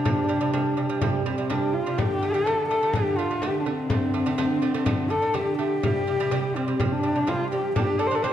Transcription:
Already playing: horsehead fiddle D4
0.05 lute C3 G3, frame drum
0.29 lute C3 G3, frame drum
0.41 lute C3 G3
0.54 lute C3 G3, frame drum
0.77 lute C3 G3, frame drum
0.89 lute C3 G3
1.01 lute C3 G3, frame drum
1.26 lute C3 G3, horsehead fiddle C4, frame drum
1.38 lute C3 G3
1.50 lute C3 G3, horsehead fiddle D4, frame drum
1.73 horsehead fiddle F4, frame drum
1.86 lute C3 G3
1.98 lute D3 A3, horsehead fiddle G4, frame drum
2.22 lute D3 A3, frame drum
2.32 lute D3 A3, horsehead fiddle A4
2.46 lute D3 A3, frame drum
2.69 lute D3 A3, horsehead fiddle A4, frame drum
2.83 lute D3 A3
2.93 lute D3 A3, horsehead fiddle G4, frame drum
3.17 lute D3 A3, horsehead fiddle F4
3.30 lute D3 A3
3.42 lute D3 A3, horsehead fiddle G4, frame drum
3.60 horsehead fiddle D4
3.66 lute D3 A3, horsehead fiddle C4, frame drum
3.90 lute D3 A3, frame drum
4.14 lute D3 A3, frame drum
4.26 lute D3 A3
4.38 lute D3 A3, frame drum
4.62 lute D3 A3, frame drum
4.74 lute D3 A3
4.86 lute D3 A3, frame drum
5.10 lute D3 A3, horsehead fiddle A4
5.22 lute D3 A3
5.34 lute D3 A3, horsehead fiddle G4, frame drum
5.58 lute D3 A3, horsehead fiddle G4, frame drum
5.83 lute C3 G3, frame drum
6.07 lute C3 G3, frame drum
6.20 lute C3 G3
6.31 lute C3 G3, frame drum
6.55 lute C3 G3, horsehead fiddle C4, frame drum
6.68 lute C3 G3
6.80 lute C3 G3, frame drum
6.92 horsehead fiddle D4
7.03 lute C3 G3
7.16 lute C3 G3
7.27 lute C3 G3, horsehead fiddle F4, frame drum
7.51 lute C3 G3, horsehead fiddle G4, frame drum
7.76 lute G3 D4, horsehead fiddle G4, frame drum
7.99 lute G3 D4, horsehead fiddle A4, frame drum
8.07 lute G3, horsehead fiddle C5
8.12 lute D4, horsehead fiddle A4
8.23 lute G3 D4, horsehead fiddle C5, frame drum

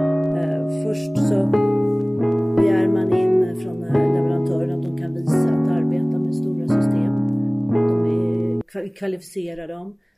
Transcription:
Already playing: reed electric piano D#3 C#4 F#4 D#5
1.15 reed electric piano B2 G#3 C#4 D4
1.24 reed electric piano D#4
1.54 nylon-string guitar G#4
2.17 reed electric piano A#2 A#3
2.21 reed electric piano E4 G#4
2.58 nylon-string guitar E4
3.12 nylon-string guitar F#4
3.89 reed electric piano C#3 B3 D#4
3.95 reed electric piano E4, nylon-string guitar G#4
5.27 reed electric piano D#3 A#3
5.31 reed electric piano C#4 F#4
6.68 reed electric piano B2 G#3 C#4 D#4
7.69 reed electric piano A#2 A#3 E4
7.75 reed electric piano G#4

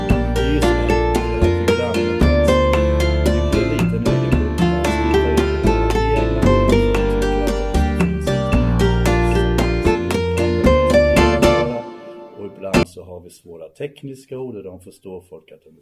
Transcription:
Already playing: cuban tres D5
0.09 upright bass A#1, steel-string acoustic guitar G3 A#3 D4 G4, high bongo, low bongo, high conga, claves
0.36 nylon-string guitar G4, cuban tres A#4, high bongo, high conga
0.62 steel-string acoustic guitar D3 A#3 D4 F4, cuban tres D4, nylon-string guitar F4, high bongo, high conga
0.89 nylon-string guitar A4, high conga, claves
1.15 steel-string acoustic guitar D3 A#3 D4 F4, cuban tres F4, high bongo, high conga
1.42 upright bass F2, steel-string acoustic guitar A#3 D4 F4, nylon-string guitar A#4, high conga
1.68 cuban tres A#4, nylon-string guitar A#4, muted steel-string acoustic guitar stroke, high bongo, high conga
1.94 steel-string acoustic guitar A#3 D4 F4, cuban tres F4, high bongo, high conga, claves
2.20 upright bass D2, steel-string acoustic guitar D3 A#3 D4 F4, nylon-string guitar D5, high bongo, low bongo, high conga
2.48 nylon-string guitar C5, cuban tres D5, high bongo, high conga
2.73 steel-string acoustic guitar D3 F3 A3 D4 E4, high bongo, high conga, claves
3.00 cuban tres F4, high conga
3.26 steel-string acoustic guitar F3 A3 D4 E4, cuban tres D5, high bongo, high conga
3.52 upright bass A1, steel-string acoustic guitar F3 A3 D4 E4, cuban tres F4, high conga
3.79 muted steel-string acoustic guitar stroke, high bongo, high conga, low conga, claves
4.05 upright bass C2, steel-string acoustic guitar F3 A3 D4 E4, cuban tres D5, high bongo, high conga
4.32 upright bass D2, steel-string acoustic guitar F3 A3 D4 E4, high bongo, low bongo, high conga, claves
4.58 nylon-string guitar F4, cuban tres A4, high bongo, low conga
4.84 steel-string acoustic guitar D3 F3 A3 D4 E4, cuban tres D4, nylon-string guitar E4, high bongo, high conga
5.11 nylon-string guitar G4, high conga, claves
5.37 steel-string acoustic guitar F3 A3 D4 E4, cuban tres F4, high bongo, high conga
5.64 upright bass A1, steel-string acoustic guitar F3 A3 D4 E4, nylon-string guitar A4, high conga
5.90 cuban tres A4, muted steel-string acoustic guitar stroke, high bongo, high conga
5.95 nylon-string guitar A4
6.16 steel-string acoustic guitar F3 A3 D4 E4, high bongo, high conga, claves
6.42 upright bass G1, steel-string acoustic guitar F3 A3 D4 E4, high bongo, low bongo, high conga
6.46 nylon-string guitar C5
6.68 cuban tres D5, high bongo, high conga
6.72 nylon-string guitar A#4
6.95 steel-string acoustic guitar D3 G3 A#3 D4 G4, high bongo, high conga, claves
7.21 cuban tres G4, high conga
7.47 steel-string acoustic guitar G3 A#3 D4 G4, cuban tres D5, high bongo, high conga
7.74 upright bass D2, steel-string acoustic guitar G3 A#3 D4 G4, cuban tres G4, high conga
8.00 muted steel-string acoustic guitar stroke, high bongo, high conga, low conga, claves
8.27 upright bass C2, steel-string acoustic guitar G3 A#3 D4 G4, cuban tres D5, high bongo, high conga
8.52 upright bass A#1, steel-string acoustic guitar G3 A#3 D4 G4, high bongo, low bongo, high conga, claves
8.79 nylon-string guitar G4, cuban tres A#4, high bongo, high conga
9.05 steel-string acoustic guitar D3 A#3 D4 F4, cuban tres D4, nylon-string guitar F4, high bongo, high conga
9.31 nylon-string guitar G4, high conga, claves
9.58 steel-string acoustic guitar D3 A#3 D4 F4, cuban tres F4, high bongo, high conga
9.85 upright bass F2, steel-string acoustic guitar A#3 D4 F4, nylon-string guitar A4, high conga
10.11 cuban tres A#4, nylon-string guitar A#4, muted steel-string acoustic guitar stroke, high bongo, high conga
10.37 steel-string acoustic guitar A#3 D4 F4, cuban tres F4, high bongo, high conga, claves
10.64 upright bass D2, steel-string acoustic guitar D3 A#3 D4 F4, nylon-string guitar C5, high bongo, low bongo, high conga
10.90 cuban tres D5, nylon-string guitar D5, high bongo, high conga
11.16 upright bass D2, steel-string acoustic guitar F3 A3 D4, cuban tres F4 A4 D5, nylon-string guitar F4 A4 D5, low bongo, high conga, claves
11.42 upright bass D2, steel-string acoustic guitar F3 A3 D4, cuban tres F4 A4 D5, nylon-string guitar F4 A4 D5, low bongo, high conga, claves
12.74 upright bass D2, steel-string acoustic guitar F3 A3 D4, cuban tres F4 A4 D5, nylon-string guitar F4 A4 D5, low bongo, high conga, claves

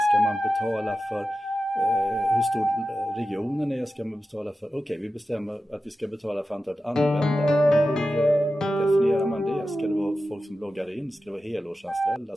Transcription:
Already playing: soft synth lead G#5
0.26 soft synth lead G5
0.99 soft synth lead G5
6.96 koto D3, soft synth lead D5
7.22 koto G#3
7.48 koto D4
7.72 koto D#4
7.96 koto G#4
8.61 koto G3, soft synth lead G4
9.53 soft synth lead F#4
9.65 soft synth lead F4
9.77 soft synth lead E4
9.89 soft synth lead D#4
11.87 soft synth lead G5

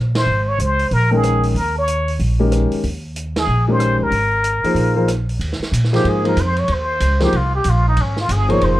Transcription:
Already playing: upright bass A#2
0.15 muted trumpet C5, snare, ride
0.26 upright bass G#1
0.48 muted trumpet C#5
0.59 upright bass C#2, muted trumpet C5, closed hi-hat
0.79 open hi-hat
0.91 upright bass A#1, muted trumpet A#4, open hi-hat
1.11 grand piano D#3 G#3 C#4 A#4 G5, muted trumpet G#4
1.23 cross-stick, closed hi-hat
1.43 open hi-hat
1.55 upright bass D#2, muted trumpet A#4, open hi-hat
1.78 muted trumpet C#5
1.88 closed hi-hat
2.08 open hi-hat
2.19 upright bass A#1, open hi-hat
2.39 grand piano D#3 G#3 C#4 G4 A#4
2.52 cross-stick, closed hi-hat
2.72 open hi-hat
2.84 upright bass D#2, open hi-hat
3.16 closed hi-hat
3.36 muted trumpet G#4, snare, ride
3.47 upright bass A#1
3.68 grand piano D#3 G#3 C#4 G4 A#4, muted trumpet C5
3.80 cross-stick, closed hi-hat
3.99 upright bass D2, muted trumpet A#4
4.11 upright bass G#1, open hi-hat
4.44 closed hi-hat
4.64 grand piano F3 A#3 D#4 G#4 C5, muted upright bass stroke, open hi-hat
4.74 upright bass A#1, open hi-hat
4.95 grand piano F3 A#3 D#4 G#4 C5
5.08 cross-stick, closed hi-hat
5.29 open hi-hat
5.39 upright bass D#2, ride
5.52 snare
5.59 muted upright bass stroke, snare
5.72 upright bass A#2, hi-hat pedal, ride
5.84 snare
5.92 grand piano F3 A#3 D#4 G#4 C5, muted trumpet G4, snare, ride
6.04 upright bass G#2, muted trumpet G#4, ride
6.23 grand piano F3 A#3 D#4 G#4 C5, ride
6.27 muted trumpet A#4
6.36 upright bass F2, muted trumpet C5, hi-hat pedal, ride
6.57 muted trumpet C#5, ride
6.68 upright bass D#2, ride
6.72 muted trumpet C5
7.00 upright bass C#2, hi-hat pedal, ride
7.20 grand piano F3 A#3 D#4 G#4 C5, muted trumpet G4, snare, ride
7.33 upright bass C2, muted trumpet F4, ride
7.55 muted trumpet G4
7.64 upright bass A#1, hi-hat pedal, ride
7.69 muted trumpet F4
7.88 muted trumpet D#4
7.97 upright bass G#1, ride
8.01 muted trumpet C#4
8.17 muted trumpet F4, snare
8.29 upright bass G1, muted trumpet G#4, hi-hat pedal, ride
8.48 grand piano F3 A#3 D#4 G#4 C5, muted trumpet C#5, ride
8.61 upright bass F1, muted trumpet C5, ride

